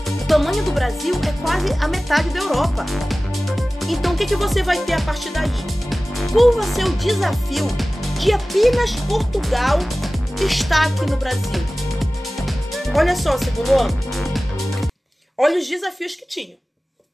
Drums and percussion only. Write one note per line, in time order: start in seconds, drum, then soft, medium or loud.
0.06 closed hi-hat medium
0.06 open hi-hat loud
0.06 shaker medium
0.19 closed hi-hat medium
0.19 shaker soft
0.29 kick loud
0.29 snare loud
0.29 closed hi-hat medium
0.29 shaker soft
0.43 snare medium
0.43 closed hi-hat soft
0.43 shaker soft
0.53 closed hi-hat medium
0.53 open hi-hat loud
0.53 shaker loud
0.66 closed hi-hat medium
0.66 shaker soft
0.76 kick loud
0.76 closed hi-hat medium
0.76 shaker medium
0.90 snare soft
0.90 closed hi-hat soft
0.90 shaker soft
1.00 closed hi-hat medium
1.00 open hi-hat loud
1.00 shaker loud
1.13 snare soft
1.13 closed hi-hat medium
1.13 shaker soft
1.23 kick loud
1.23 snare loud
1.23 closed hi-hat medium
1.23 shaker medium
1.36 shaker soft
1.47 closed hi-hat medium
1.47 open hi-hat loud
1.47 shaker medium
1.59 closed hi-hat medium
1.59 shaker soft
1.70 kick loud
1.70 closed hi-hat medium
1.70 shaker medium
1.83 closed hi-hat soft
1.83 shaker soft
1.94 kick medium
1.94 closed hi-hat medium
1.94 open hi-hat loud
1.94 shaker medium
2.07 closed hi-hat medium
2.07 shaker soft
2.17 kick loud
2.17 snare loud
2.17 closed hi-hat medium
2.17 shaker medium
2.30 closed hi-hat soft
2.30 shaker soft
2.40 snare soft
2.40 closed hi-hat medium
2.40 open hi-hat loud
2.40 shaker loud
2.54 closed hi-hat medium
2.54 shaker soft
2.64 kick loud
2.64 closed hi-hat medium
2.64 shaker medium
2.77 closed hi-hat soft
2.77 shaker soft
2.88 closed hi-hat medium
2.88 open hi-hat loud
2.88 shaker medium
3.01 snare soft
3.01 closed hi-hat medium
3.01 shaker soft
3.11 kick loud
3.11 snare loud
3.11 closed hi-hat medium
3.11 shaker medium
3.34 closed hi-hat medium
3.34 open hi-hat loud
3.34 shaker medium
3.47 closed hi-hat medium
3.47 shaker soft
3.58 kick loud
3.58 closed hi-hat medium
3.58 shaker medium
3.70 closed hi-hat soft
3.70 shaker soft
3.81 closed hi-hat medium
3.81 open hi-hat loud
3.81 shaker loud
3.94 closed hi-hat medium
3.94 shaker soft
4.04 kick loud
4.04 snare loud
4.04 closed hi-hat medium
4.04 shaker soft
4.17 snare medium
4.17 closed hi-hat soft
4.17 shaker soft
4.28 closed hi-hat medium
4.28 open hi-hat loud
4.28 shaker medium
4.41 closed hi-hat medium
4.41 shaker soft
4.51 kick loud
4.51 closed hi-hat medium
4.51 shaker medium
4.64 snare soft
4.64 closed hi-hat medium
4.64 shaker soft
4.75 closed hi-hat medium
4.75 open hi-hat loud
4.75 shaker medium
4.88 snare soft
4.88 closed hi-hat medium
4.88 shaker soft
4.98 kick loud
4.98 snare loud
4.98 closed hi-hat medium
4.98 shaker medium
5.12 shaker soft
5.22 closed hi-hat medium
5.22 open hi-hat loud
5.22 shaker medium
5.35 closed hi-hat medium
5.35 shaker soft
5.45 kick loud
5.45 closed hi-hat medium
5.45 shaker soft
5.58 closed hi-hat soft
5.58 shaker soft
5.69 kick medium
5.69 closed hi-hat medium
5.69 open hi-hat loud
5.69 shaker loud
5.82 closed hi-hat medium
5.82 shaker soft
5.92 kick loud
5.92 snare loud
5.92 closed hi-hat medium
5.92 shaker medium
6.05 closed hi-hat soft
6.05 shaker soft
6.15 snare soft
6.15 closed hi-hat medium
6.15 open hi-hat loud
6.15 shaker medium
6.29 closed hi-hat medium
6.29 shaker soft
6.39 kick loud
6.39 closed hi-hat medium
6.39 shaker medium
6.52 closed hi-hat medium
6.52 shaker soft
6.62 closed hi-hat medium
6.62 open hi-hat loud
6.62 shaker medium
6.75 snare soft
6.75 closed hi-hat medium
6.75 shaker soft
6.86 kick loud
6.86 snare loud
6.86 closed hi-hat medium
6.86 shaker medium
7.09 closed hi-hat medium
7.09 open hi-hat loud
7.09 shaker loud
7.22 closed hi-hat medium
7.22 shaker soft
7.33 kick loud
7.33 closed hi-hat medium
7.33 shaker soft
7.46 closed hi-hat soft
7.46 shaker soft
7.56 closed hi-hat medium
7.56 open hi-hat loud
7.56 shaker loud
7.69 closed hi-hat medium
7.69 shaker soft
7.79 kick loud
7.79 snare loud
7.79 closed hi-hat medium
7.79 shaker soft
7.93 snare medium
7.93 closed hi-hat medium
7.93 shaker soft
8.03 snare loud
8.03 closed hi-hat medium
8.03 open hi-hat loud
8.03 shaker medium
8.16 snare loud
8.16 closed hi-hat medium
8.16 shaker soft
8.27 kick loud
8.27 snare loud
8.27 closed hi-hat medium
8.27 shaker medium
8.39 snare loud
8.39 closed hi-hat medium
8.39 shaker soft
8.50 snare soft
8.50 snare loud
8.50 closed hi-hat medium
8.50 open hi-hat loud
8.50 shaker medium
8.63 snare loud
8.63 closed hi-hat medium
8.63 shaker soft
8.73 kick loud
8.73 snare loud
8.73 closed hi-hat medium
8.73 shaker medium
8.87 closed hi-hat soft
8.87 shaker soft
8.97 closed hi-hat medium
8.97 open hi-hat loud
8.97 shaker medium
9.09 closed hi-hat medium
9.09 shaker soft
9.20 kick loud
9.20 closed hi-hat medium
9.20 shaker soft
9.33 closed hi-hat soft
9.33 shaker soft
9.43 kick medium
9.43 snare loud
9.43 closed hi-hat medium
9.43 open hi-hat loud
9.43 shaker medium
9.57 closed hi-hat medium
9.57 shaker soft
9.67 kick loud
9.67 snare medium
9.67 closed hi-hat medium
9.67 shaker medium
9.80 snare medium
9.80 closed hi-hat medium
9.80 shaker soft
9.90 snare soft
9.90 closed hi-hat medium
9.90 open hi-hat loud
9.90 shaker loud
10.04 snare medium
10.04 closed hi-hat medium
10.04 shaker soft
10.14 kick loud
10.14 closed hi-hat medium
10.14 shaker medium
10.27 closed hi-hat medium
10.27 shaker soft
10.37 closed hi-hat medium
10.37 open hi-hat loud
10.37 shaker medium
10.50 snare soft
10.50 closed hi-hat medium
10.50 shaker soft
10.60 kick loud
10.60 snare loud
10.60 closed hi-hat medium
10.60 shaker soft
10.84 closed hi-hat medium
10.84 open hi-hat loud
10.84 shaker medium
10.97 closed hi-hat medium
10.97 shaker soft
11.08 kick loud
11.08 closed hi-hat medium
11.08 shaker medium
11.21 closed hi-hat soft
11.21 shaker soft
11.31 closed hi-hat medium
11.31 open hi-hat loud
11.31 shaker medium
11.44 closed hi-hat medium
11.44 shaker soft
11.54 kick loud
11.54 snare loud
11.54 closed hi-hat medium
11.54 shaker medium
11.67 snare medium
11.67 closed hi-hat medium
11.67 shaker soft
11.78 closed hi-hat medium
11.78 open hi-hat loud
11.78 shaker loud
11.91 closed hi-hat medium
11.91 shaker soft
12.01 kick loud
12.01 closed hi-hat medium
12.01 shaker medium
12.14 snare soft
12.14 closed hi-hat medium
12.14 shaker soft
12.25 closed hi-hat medium
12.25 open hi-hat loud
12.25 shaker loud
12.38 snare soft
12.38 closed hi-hat medium
12.38 shaker soft
12.48 kick loud
12.48 snare loud
12.48 closed hi-hat medium
12.48 shaker medium
12.62 shaker soft
12.72 closed hi-hat medium
12.72 open hi-hat loud
12.72 shaker loud
12.85 closed hi-hat medium
12.85 shaker soft
12.95 kick loud
12.95 closed hi-hat medium
12.95 shaker medium
13.08 closed hi-hat soft
13.08 shaker soft
13.18 kick medium
13.18 closed hi-hat medium
13.18 open hi-hat loud
13.18 shaker loud
13.32 closed hi-hat medium
13.32 shaker soft
13.42 kick loud
13.42 snare loud
13.42 closed hi-hat medium
13.42 shaker medium
13.55 closed hi-hat medium
13.55 closed hi-hat soft
13.55 shaker soft
13.65 snare soft
13.65 closed hi-hat medium
13.65 open hi-hat loud
13.65 shaker medium
13.79 closed hi-hat medium
13.79 shaker soft
13.89 kick loud
13.89 closed hi-hat medium
13.89 shaker medium
14.02 closed hi-hat medium
14.02 shaker soft
14.12 closed hi-hat medium
14.12 open hi-hat loud
14.12 shaker medium
14.25 snare soft
14.25 closed hi-hat medium
14.25 shaker soft
14.36 kick loud
14.36 snare loud
14.36 closed hi-hat medium
14.36 shaker medium
14.59 closed hi-hat medium
14.59 open hi-hat loud
14.59 shaker medium
14.72 closed hi-hat medium
14.72 shaker soft
14.83 kick loud
14.83 closed hi-hat medium
14.83 shaker medium